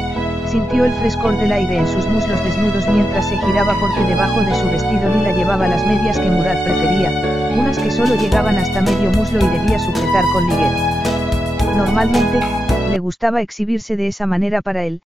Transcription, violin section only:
0.00 0.12 F#5 medium
0.16 0.70 E5 medium
0.70 1.21 G#5 medium
1.24 1.79 F#5 medium
1.78 3.14 E5 medium
3.14 3.42 A5 medium
3.42 3.93 B5 medium
3.96 4.51 G#5 loud
4.50 5.05 F#5 medium
5.06 5.56 A5 medium
5.61 6.15 G#5 medium
6.15 7.51 F#5 loud
7.50 7.78 G#5 medium
7.78 8.32 A5 medium
8.32 8.87 F#5 medium
8.88 9.38 E5 medium
9.41 9.68 G#5 medium
9.68 9.96 A5 medium
9.96 10.47 B5 medium
10.50 11.01 G#5 medium
11.05 11.60 E5 medium
11.59 11.87 G#5 medium
11.87 12.14 F#5 medium
12.14 12.69 G#5 medium
12.70 12.96 E5 medium

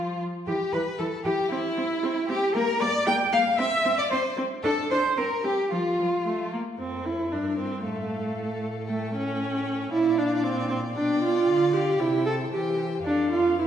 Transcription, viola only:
0.00 0.20 F3 medium
0.48 0.56 E3 medium
0.74 0.82 E3 medium
0.99 1.07 E3 medium
1.25 1.33 E3 medium
1.51 1.59 C4 medium
1.77 1.85 C4 medium
2.03 2.11 C4 medium
2.29 2.37 C4 medium
2.55 2.63 A#3 medium
2.81 2.89 A#3 medium
3.07 3.15 A#3 medium
3.33 3.41 A#3 medium
3.59 3.67 C4 medium
3.85 3.93 C4 medium
4.11 4.19 C4 medium
4.37 4.45 C4 medium
4.64 4.72 D4 medium
4.91 4.99 D4 medium
5.17 5.25 C4 medium
5.44 5.52 C4 medium
5.72 5.80 F3 medium
5.99 6.07 F3 medium
6.25 6.51 A3 medium
6.53 6.61 A#3 medium
6.79 7.07 C4 medium
7.05 7.34 E4 medium
7.32 7.58 D4 medium
7.58 7.84 C4 medium
7.85 8.61 A3 medium
8.89 9.13 A3 medium
9.15 9.91 C#4 medium
9.92 10.20 E4 medium
10.18 10.45 D4 medium
10.44 10.69 C4 medium
10.70 10.78 C4 medium
10.96 11.22 D4 medium
11.22 11.75 F4 medium
11.74 12.01 G4 medium
12.00 12.26 E4 medium
12.26 12.34 A4 medium
12.52 12.78 G4 medium
13.05 13.30 D4 medium
13.32 13.58 F4 medium
13.59 13.67 E4 medium

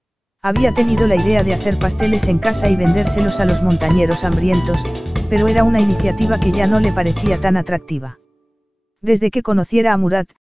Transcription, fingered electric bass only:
0.56 0.72 D2 medium
0.88 1.11 D2 medium
1.19 1.58 A1 medium
1.71 2.03 D2 medium
2.03 2.18 A1 medium
2.23 2.39 G1 medium
2.55 2.78 G1 medium
2.86 3.26 D2 medium
3.38 3.69 G1 medium
3.69 3.85 F#1 medium
3.90 4.06 E1 medium
4.22 4.46 E1 medium
4.53 4.93 B1 medium
5.05 5.38 E1 medium
5.37 5.53 E2 medium
5.58 5.74 A1 medium
5.89 6.13 A1 medium
6.21 6.61 E2 medium
6.74 6.98 A1 medium
7.05 7.21 A1 medium
7.26 7.46 D2 medium

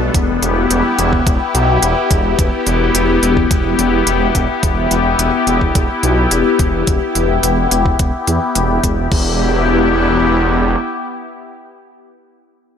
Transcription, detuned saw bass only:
0.15 0.38 E1 medium
0.42 0.66 E1 medium
0.70 0.82 E1 medium
0.99 1.22 E1 medium
1.27 1.38 E1 medium
1.55 1.78 B1 medium
1.83 1.94 E1 medium
2.11 2.34 E1 medium
2.39 2.50 E1 medium
2.67 2.90 E1 medium
2.95 3.18 E1 medium
3.23 3.46 E1 medium
3.51 3.74 E1 medium
3.79 4.02 E1 medium
4.07 4.30 E1 loud
4.35 4.47 E1 loud
4.63 4.86 E1 medium
4.91 5.15 E1 medium
5.19 5.31 E1 medium
5.47 5.71 E1 medium
5.75 5.87 E1 medium
6.03 6.27 B1 medium
6.31 6.43 E1 medium
6.59 6.83 E1 medium
6.87 6.99 E1 medium
7.15 7.39 E1 medium
7.44 7.67 E1 medium
7.72 7.95 E1 medium
8.00 8.11 E1 medium
8.28 8.39 E2 medium
8.56 8.79 E1 medium
8.84 9.07 E1 medium
9.12 10.76 E1 medium

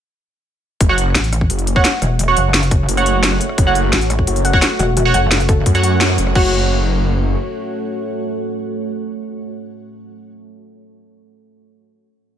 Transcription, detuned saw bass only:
0.81 1.14 F#1 loud
1.50 1.83 F#1 loud
2.89 3.39 F#1 loud
3.58 3.91 F#1 loud
4.27 4.61 F#1 loud
5.66 6.17 F#2 loud
6.18 6.34 F#1 loud
6.36 7.36 F#1 loud

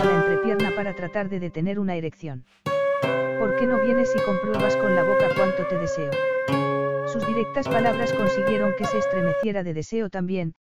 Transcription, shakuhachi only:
0.02 0.75 G4 medium
2.69 3.09 C#5 medium
3.07 4.58 C5 medium
4.59 5.31 C5 medium
5.37 6.15 C#5 medium
6.14 6.55 C5 medium
6.53 7.42 C#5 medium
7.68 7.81 B4 medium
7.81 8.77 C5 medium
8.80 8.90 F5 soft
8.89 9.02 C5 medium
9.02 9.43 C#5 medium

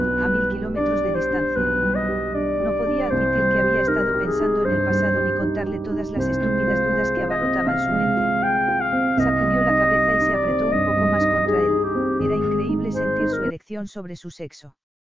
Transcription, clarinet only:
0.00 0.49 B4 medium
0.76 1.16 D5 medium
1.15 1.57 C5 medium
1.56 1.96 B4 medium
1.95 2.36 D#5 soft
2.34 3.12 D5 medium
3.11 3.89 C5 medium
3.88 4.25 A#4 medium
4.26 4.66 G#4 medium
4.65 5.42 C5 medium
6.17 7.26 C5 medium
7.30 7.69 D#5 medium
7.67 8.44 F5 medium
8.43 8.82 G5 medium
8.80 9.20 F5 medium
9.19 10.35 D#5 medium
10.33 10.73 D5 medium
10.72 11.46 D#5 medium
11.46 11.85 G#4 medium
11.84 12.21 G4 soft
12.19 12.68 G#4 medium
12.94 13.34 C5 soft
13.33 13.51 A#4 soft

